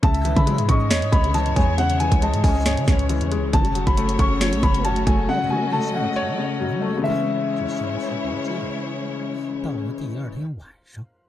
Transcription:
0.03 C#2 C#3 G#3 C#4 E4 C#5 E5 A5, kick, closed hi-hat
0.14 closed hi-hat
0.25 E3, closed hi-hat
0.36 C#3 B5, kick, closed hi-hat
0.47 G#3, closed hi-hat
0.58 G#2, closed hi-hat
0.69 G#2 C#4 D#5 C#6, kick, closed hi-hat
0.91 E2 C#5, snare, closed hi-hat
1.02 G#2, closed hi-hat
1.12 C#2 C#3 B5, kick, closed hi-hat
1.24 closed hi-hat
1.34 E3 A5, closed hi-hat
1.46 closed hi-hat
1.56 E2 G#3 C#5 G#5, kick, closed hi-hat
1.78 C#3 F#5, closed hi-hat
1.90 closed hi-hat
2.00 E3 G#5, closed hi-hat
2.12 C#2, kick, closed hi-hat
2.22 G#3 D#5 A5, closed hi-hat
2.34 G#2, closed hi-hat
2.44 C#2 C#4 G#5, kick, open hi-hat
2.66 C#5, snare, closed hi-hat
2.77 C#3, closed hi-hat
2.87 C#2 C#3 C#5, kick, snare, closed hi-hat
2.99 closed hi-hat
3.09 E3, closed hi-hat
3.21 E2, closed hi-hat
3.32 G#3, closed hi-hat
3.37 C#2
3.53 F#1 C#3 A3 F#4 C#5 A5, kick, closed hi-hat
3.65 closed hi-hat
3.75 E1 F#3, closed hi-hat
3.87 F#1 B5, kick, closed hi-hat
3.97 A3, closed hi-hat
4.09 closed hi-hat
4.19 F#1 C#4 C#6, kick, closed hi-hat
4.41 C#5, snare, closed hi-hat
4.53 A1, closed hi-hat
4.63 F#1 C#3 B5, kick, closed hi-hat
4.74 closed hi-hat
4.84 F#3 A5, closed hi-hat
4.96 closed hi-hat
5.07 F#1 A3 G#5, kick, closed hi-hat
5.29 C#3 D#5 F#5
5.50 F#3 G#5
5.72 A3 A5
5.94 C#4 F#5
6.16 C#5
6.38 C#3
6.60 F#3
6.81 A3
6.98 C#3
7.02 E3 G#3 C#4 E4 C#5 E5
7.06 G#3 C#4

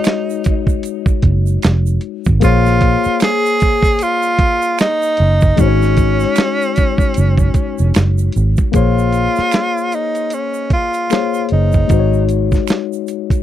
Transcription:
Already playing: G#3 D#4 F#4 C#5
0.04 finger snap, snare, closed hi-hat, shaker
0.30 shaker
0.44 kick, closed hi-hat, shaker
0.67 kick, shaker
0.83 closed hi-hat, shaker
1.06 kick, shaker
1.22 F#1, kick, closed hi-hat
1.47 shaker
1.62 F1, finger snap, snare, closed hi-hat, shaker
1.86 shaker
2.01 closed hi-hat
2.25 G#1, kick, shaker
2.40 A#1 A#3 G#4 C5, kick, closed hi-hat, shaker
2.45 F4 C#5
2.66 snare, shaker
2.81 kick, closed hi-hat
3.04 muted fingered electric bass stroke, shaker
3.20 G#4, finger snap, snare, closed hi-hat, shaker
3.46 shaker
3.60 kick, closed hi-hat, shaker
3.83 kick, shaker
3.99 closed hi-hat, shaker
4.03 F4
4.22 shaker
4.39 kick, closed hi-hat
4.62 shaker
4.79 D#4, finger snap, snare, closed hi-hat, shaker
5.02 shaker
5.17 F#1, closed hi-hat
5.41 kick, shaker
5.56 G#1 G#3 D#4 F#4, kick, closed hi-hat, shaker
5.61 C#4 C5
5.68 C#5
5.82 snare, shaker
5.97 kick, closed hi-hat, shaker
6.20 snare, shaker
6.36 finger snap, snare, closed hi-hat, shaker
6.62 shaker
6.76 kick, closed hi-hat, shaker
6.98 kick, shaker
7.14 F#1, closed hi-hat, shaker
7.38 kick, shaker
7.54 muted fingered electric bass stroke, kick, closed hi-hat, shaker
7.78 F1, shaker
7.94 F#1, finger snap, snare, closed hi-hat, shaker
8.18 shaker
8.32 G#1, closed hi-hat, shaker
8.57 kick, shaker
8.72 A#1 A#3 G#4 C5, kick, closed hi-hat, shaker
8.76 F4 C#5
8.98 shaker
9.12 closed hi-hat, shaker
9.36 muted fingered electric bass stroke, snare, shaker
9.51 finger snap, snare, closed hi-hat, shaker
9.78 shaker
9.92 D#4, closed hi-hat, shaker
10.15 closed hi-hat, shaker
10.30 C#4, closed hi-hat, shaker
10.54 shaker
10.70 F4, kick, closed hi-hat
10.93 closed hi-hat, shaker
11.10 A#3 G#4 C5 C#5, finger snap, snare, closed hi-hat, shaker
11.34 shaker
11.49 F#1 D#4, closed hi-hat
11.72 kick, shaker
11.88 G#1 G#3 D#4 F#4, kick, closed hi-hat, shaker
11.93 C5
11.99 C#5
12.13 shaker
12.29 closed hi-hat, shaker
12.52 kick, snare, shaker
12.68 finger snap, snare, closed hi-hat, shaker
12.93 shaker
13.07 closed hi-hat, shaker
13.30 kick, closed hi-hat, shaker

